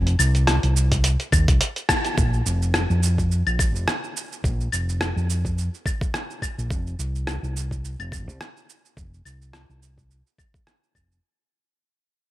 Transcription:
0.00 0.14 F1 loud
0.07 closed hi-hat soft
0.07 cabasa soft
0.19 0.58 C2 medium
0.19 cabasa medium
0.19 claves medium
0.35 closed hi-hat soft
0.35 cabasa soft
0.47 cross-stick medium
0.47 closed hi-hat medium
0.47 cabasa soft
0.63 1.15 C2 medium
0.63 closed hi-hat soft
0.63 cabasa soft
0.76 cabasa medium
0.92 kick medium
0.92 closed hi-hat soft
0.92 cabasa soft
1.04 closed hi-hat medium
1.04 cabasa soft
1.20 closed hi-hat soft
1.20 cabasa soft
1.32 1.45 D#2 loud
1.32 kick loud
1.32 cabasa medium
1.32 claves medium
1.48 1.58 C2 medium
1.48 kick loud
1.48 closed hi-hat medium
1.48 cabasa soft
1.61 closed hi-hat medium
1.61 cabasa soft
1.76 closed hi-hat soft
1.76 cabasa soft
1.89 kick medium
1.89 cross-stick medium
1.89 cabasa medium
1.89 claves medium
2.05 closed hi-hat soft
2.05 cabasa soft
2.18 2.41 A#1 medium
2.18 kick loud
2.18 cabasa soft
2.34 cabasa soft
2.46 2.85 F1 medium
2.46 cabasa medium
2.62 cabasa soft
2.74 cross-stick loud
2.74 cabasa soft
2.90 3.42 F2 medium
2.90 cabasa soft
3.03 cabasa medium
3.18 kick medium
3.18 cabasa soft
3.31 cabasa soft
3.46 3.75 A#1 medium
3.46 cabasa soft
3.46 claves medium
3.59 kick medium
3.59 cabasa medium
3.59 claves medium
3.75 3.85 F1 medium
3.75 cabasa soft
3.88 cross-stick loud
3.88 cabasa soft
4.04 cabasa soft
4.17 cabasa medium
4.32 cabasa soft
4.44 4.67 A#1 medium
4.44 kick loud
4.44 cabasa soft
4.61 cabasa soft
4.72 5.11 F1 medium
4.72 cabasa medium
4.72 claves medium
4.89 cabasa soft
5.01 cross-stick loud
5.01 cabasa soft
5.16 5.68 F2 medium
5.16 cabasa soft
5.30 cabasa medium
5.45 kick medium
5.45 cabasa soft
5.58 cabasa soft
5.74 cabasa soft
5.86 kick loud
5.86 cabasa medium
5.86 claves medium
6.01 kick loud
6.01 cabasa soft
6.14 cross-stick loud
6.14 cabasa soft
6.30 cabasa soft
6.42 kick medium
6.42 cabasa medium
6.42 claves medium
6.58 6.68 A#1 medium
6.58 cabasa soft
6.71 6.94 F1 medium
6.71 kick loud
6.71 cabasa soft
6.87 cabasa soft
6.99 7.38 C2 medium
6.99 cabasa medium
7.15 cabasa soft
7.27 cross-stick medium
7.27 cabasa soft
7.43 7.94 C2 medium
7.43 cabasa soft
7.57 cabasa medium
7.71 kick medium
7.71 cabasa soft
7.85 cabasa soft
7.99 8.28 F1 medium
7.99 cabasa soft
7.99 claves medium
8.12 kick loud
8.12 cabasa medium
8.12 claves soft
8.28 8.38 C2 medium
8.28 cabasa soft
8.41 cross-stick medium
8.41 cabasa soft
8.57 cabasa soft
8.70 cabasa medium
8.85 cabasa soft
8.97 9.20 F1 medium
8.97 kick loud
8.97 cabasa soft
9.14 cabasa soft
9.25 9.64 C2 medium
9.25 cabasa medium
9.25 claves medium
9.42 cabasa soft
9.53 cross-stick medium
9.53 cabasa soft
9.69 10.21 C2 medium
9.69 cabasa soft
9.83 cabasa medium
9.98 kick medium
9.98 cabasa soft
10.11 cabasa soft
10.27 cabasa soft
10.38 kick loud
10.38 cabasa medium
10.38 claves soft
10.54 kick medium
10.54 cabasa soft
10.67 cross-stick medium
10.67 cabasa soft
10.83 cabasa soft
10.95 11.18 F1 medium
10.95 kick medium
10.95 cabasa medium
10.95 claves medium
11.12 cabasa soft

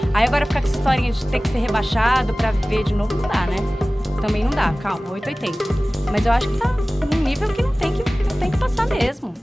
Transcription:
0.00 4.76 G4 medium
0.00 4.76 C5 medium
0.00 4.76 F5 medium
0.00 4.78 C6 medium
0.00 kick loud
0.27 0.44 G1 loud
0.27 0.34 G4 loud
0.27 closed hi-hat medium
0.27 cowbell medium
0.50 kick loud
0.50 snare medium
0.64 0.71 G1 medium
0.64 0.69 G4 medium
0.74 0.92 G1 loud
0.74 closed hi-hat medium
0.74 low woodblock soft
0.88 mid tom medium
0.88 cowbell medium
0.98 1.05 G4 loud
0.98 kick loud
1.21 1.39 G1 medium
1.21 closed hi-hat medium
1.35 1.40 G4 medium
1.35 low woodblock medium
1.45 kick loud
1.45 snare medium
1.45 cowbell medium
1.68 1.86 G1 medium
1.68 1.76 G4 loud
1.68 closed hi-hat medium
1.68 low woodblock medium
1.92 kick loud
2.06 2.11 G4 medium
2.06 cowbell medium
2.16 2.33 G1 loud
2.16 closed hi-hat medium
2.39 2.47 G4 loud
2.39 kick loud
2.39 snare medium
2.53 2.60 G1 medium
2.63 2.81 G1 loud
2.63 closed hi-hat medium
2.63 cowbell medium
2.77 2.82 G4 medium
2.87 kick loud
3.10 3.28 G1 medium
3.10 3.18 G4 loud
3.10 closed hi-hat medium
3.24 cowbell medium
3.24 low woodblock medium
3.34 kick loud
3.34 snare medium
3.47 3.53 G4 medium
3.47 low woodblock medium
3.57 3.75 G1 medium
3.57 closed hi-hat medium
3.81 3.88 G4 loud
3.81 kick loud
3.81 cowbell medium
4.05 4.22 G1 loud
4.05 closed hi-hat medium
4.18 4.24 G4 medium
4.28 kick loud
4.28 snare medium
4.42 4.49 G1 medium
4.42 cowbell medium
4.52 4.70 G1 loud
4.52 4.59 G4 loud
4.52 closed hi-hat medium
4.52 low woodblock medium
4.66 mid tom medium
4.89 4.95 G4 medium
5.23 5.26 D5 medium
5.46 5.54 F4 medium
5.46 closed hi-hat medium
5.53 closed hi-hat medium
5.60 5.64 G4 loud
5.60 closed hi-hat medium
5.65 closed hi-hat medium
5.70 5.77 G4 loud
5.70 kick loud
5.70 shaker medium
5.84 shaker soft
5.94 6.11 G1 loud
5.94 closed hi-hat medium
5.94 shaker loud
6.07 6.13 G4 medium
6.07 cowbell medium
6.07 shaker soft
6.17 kick loud
6.17 snare loud
6.17 shaker soft
6.31 6.38 G1 medium
6.41 6.58 G1 loud
6.41 6.48 G4 loud
6.41 closed hi-hat medium
6.41 shaker medium
6.54 shaker soft
6.65 kick loud
6.65 cowbell medium
6.65 shaker soft
6.78 6.84 G4 medium
6.78 shaker soft
6.88 7.06 G1 medium
6.88 closed hi-hat medium
6.88 shaker medium
7.02 low woodblock medium
7.02 shaker soft
7.11 7.19 G4 loud
7.11 kick loud
7.11 snare loud
7.11 shaker medium
7.25 cowbell medium
7.25 low woodblock medium
7.25 shaker soft
7.35 7.53 G1 medium
7.35 closed hi-hat medium
7.35 shaker loud
7.49 7.55 G4 medium
7.49 shaker soft
7.59 kick loud
7.59 shaker soft
7.74 shaker soft
7.83 8.00 G1 loud
7.83 7.90 G4 loud
7.83 closed hi-hat medium
7.83 cowbell medium
7.83 shaker loud
7.96 shaker soft
8.06 kick loud
8.06 snare medium
8.06 shaker medium
8.20 8.27 G1 medium
8.20 8.25 G4 medium
8.30 8.48 G1 loud
8.30 closed hi-hat loud
8.30 low woodblock medium
8.30 shaker medium
8.44 mid tom medium
8.44 cowbell medium
8.44 shaker soft
8.54 8.61 G4 loud
8.54 kick loud
8.54 shaker soft
8.67 shaker soft
8.77 8.95 G1 medium
8.77 closed hi-hat loud
8.77 shaker medium
8.90 8.96 G4 medium
8.90 low woodblock medium
8.90 shaker soft
9.01 kick loud
9.01 snare loud
9.01 cowbell medium
9.01 shaker medium

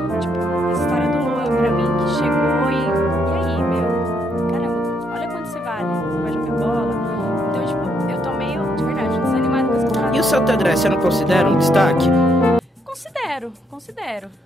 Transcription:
0.00 0.12 C2 medium
0.00 0.11 D#4 soft
0.00 0.11 G4 medium
0.09 0.78 F2 medium
0.09 0.20 A3 medium
0.09 1.88 F4 medium
0.09 1.19 A4 medium
0.09 1.16 C5 medium
0.32 0.79 F3 medium
0.77 1.22 D#2 medium
0.77 1.25 D4 medium
1.23 1.47 C4 medium
1.45 2.17 D2 medium
1.45 1.70 A#3 medium
1.45 3.60 A#4 medium
1.45 2.17 D5 medium
1.69 2.14 F3 medium
2.14 2.85 D#2 medium
2.14 2.64 D4 medium
2.14 3.59 G4 medium
2.14 2.85 C5 medium
2.62 2.84 C4 medium
2.85 3.59 E2 medium
2.85 3.09 G3 medium
2.85 3.59 C#5 medium
3.10 3.57 E3 medium
3.57 4.30 F2 medium
3.57 3.81 C4 medium
3.57 5.53 F4 soft
3.57 4.33 A4 soft
3.57 4.29 D#5 soft
3.81 4.05 A#3 medium
4.06 4.32 A3 medium
4.30 5.51 A#1 soft
4.30 5.04 A#3 medium
4.30 5.54 A#4 soft
4.30 4.97 D5 soft
5.04 5.30 F5 medium
5.28 5.54 D#5 soft
5.53 5.76 D5 soft
5.76 5.99 A#1 soft
5.76 7.19 D3 soft
5.76 6.03 F3 medium
5.76 6.43 F4 soft
6.00 6.25 C2 soft
6.00 6.47 D#3 medium
6.24 6.46 D#2 soft
6.47 6.73 D2 soft
6.47 6.95 A#3 medium
6.47 7.13 D4 soft
6.47 7.86 F4 soft
6.71 6.93 C2 soft
6.94 7.16 A#1 soft
6.94 7.17 A3 medium
7.16 7.39 A1 soft
7.16 7.85 C3 soft
7.16 7.88 G3 medium
7.16 7.85 D#4 medium
7.40 7.63 A#1 soft
7.63 7.85 C2 soft
7.85 8.08 A#1 medium
7.85 8.55 D3 soft
7.85 8.54 F3 medium
7.85 9.87 D4 medium
7.85 8.53 A#4 soft
8.09 8.30 C2 soft
8.31 8.53 D2 medium
8.53 8.76 C2 medium
8.53 9.23 D#3 soft
8.53 8.77 G3 medium
8.53 9.74 G4 medium
8.77 8.99 D#2 medium
8.77 8.87 D#3 medium
9.00 9.22 F2 soft
9.00 9.22 A3 medium
9.23 9.33 G2 medium
9.23 9.92 D#3 soft
9.23 9.70 C4 medium
9.45 9.56 D#2 soft
9.68 9.92 C2 medium
9.68 9.90 A#3 medium
9.91 10.14 B1 medium
9.91 10.61 D3 medium
9.91 10.60 A3 medium
9.91 10.12 D4 medium
9.91 10.57 G4 medium
10.13 10.38 C2 medium
10.13 10.38 C4 medium
10.36 10.58 D2 medium
10.36 10.59 D4 medium
10.59 10.81 C2 medium
10.59 11.28 D#3 medium
10.59 11.28 G3 medium
10.59 11.26 D#4 medium
10.81 10.92 D#2 medium
11.04 11.15 D2 medium
11.27 11.85 G1 medium
11.27 11.50 G3 medium
11.27 11.98 E4 medium
11.50 11.95 E3 medium
11.73 11.81 C3 medium
11.73 11.81 G4 medium
11.96 12.54 F2 medium
11.96 12.43 C4 medium
11.96 12.59 F4 medium
12.41 12.50 F3 medium
12.41 12.59 A#3 medium
12.41 12.50 A4 medium

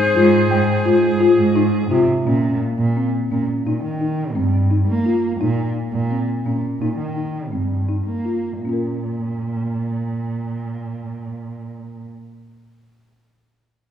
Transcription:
0.00 1.87 G#4 medium
0.00 1.53 C5 loud
0.15 0.44 G#2 loud
0.15 0.34 F4 medium
0.50 0.64 G#2 medium
0.50 0.69 G5 medium
0.85 1.14 G#2 medium
0.85 1.03 F4 medium
1.20 1.39 F4 medium
1.37 1.82 G#2 medium
1.56 1.74 D#4 medium
1.90 2.05 C3 medium
1.90 2.09 F4 medium
2.25 2.55 A#2 medium
2.25 2.63 C#4 medium
2.78 3.08 A#2 medium
2.97 3.15 C4 medium
3.31 3.46 A#2 medium
3.31 3.49 C#4 medium
3.66 3.80 A#2 medium
3.66 3.84 D#4 medium
3.84 4.36 D#3 medium
4.01 4.19 D#4 medium
4.35 4.79 G2 medium
4.35 4.53 C4 medium
4.71 4.89 D#4 medium
4.87 5.32 A#3 medium
5.06 5.24 F4 medium
5.40 5.69 A#2 medium
5.40 5.77 D#4 medium
5.92 6.22 A#2 medium
6.11 6.29 C4 medium
6.45 6.60 A#2 medium
6.45 6.64 C#4 medium
6.80 6.95 A#2 medium
6.80 7.00 D#4 medium
6.98 7.53 D#3 medium
7.17 7.35 D#4 soft
7.52 7.98 G2 medium
7.52 7.71 C4 medium
7.89 8.07 D#4 medium
8.06 8.52 A#3 medium
8.25 8.43 F4 soft
8.60 12.04 A#2 medium
8.60 12.05 A#3 soft
8.65 12.09 C#4 soft
8.69 12.13 F4 soft
8.69 12.17 A#4 soft

